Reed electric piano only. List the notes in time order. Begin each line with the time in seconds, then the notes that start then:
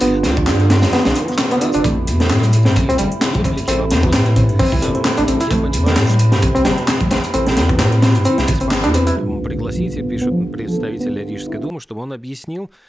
0.01 B3
0.70 B3
0.93 B3
1.06 D4
1.28 B3
1.51 B3
1.62 B3
1.74 D4
1.85 A3
2.43 G3
2.66 C4
2.89 C4
2.99 G3
3.34 G3
3.45 C4
3.68 C4
4.36 C4
4.59 C4
4.72 E4
4.95 C4
5.18 D4
5.28 C4
5.41 E4
5.51 A3
6.09 G3
6.32 C4
6.55 C4
6.65 G3
7.01 G3
7.11 C4
7.34 C4
8.02 C4
8.25 C4
8.38 E4
8.61 C4
8.84 D4
8.94 C4
9.07 E4
9.17 G3
9.75 F3
9.98 B3
10.21 B3
10.31 F3
10.67 F3
10.78 B3
11.00 B3